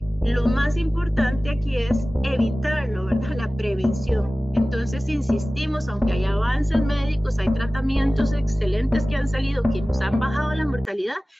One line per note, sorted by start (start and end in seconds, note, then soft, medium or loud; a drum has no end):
0.00 0.19 G#1 medium
0.21 2.12 G#1 medium
0.45 percussion blips medium
1.18 percussion blips medium
1.91 percussion blips medium
2.15 4.06 C2 medium
2.39 percussion blips medium
3.12 percussion blips medium
3.84 percussion blips medium
4.08 5.99 C2 medium
4.57 percussion blips medium
5.29 percussion blips medium
6.02 7.93 G#1 medium
6.02 percussion blips medium
6.74 percussion blips medium
7.47 percussion blips medium
7.95 9.87 G#1 medium
8.20 percussion blips medium
8.92 percussion blips medium
9.65 percussion blips medium
9.89 10.85 C2 medium
10.13 percussion blips medium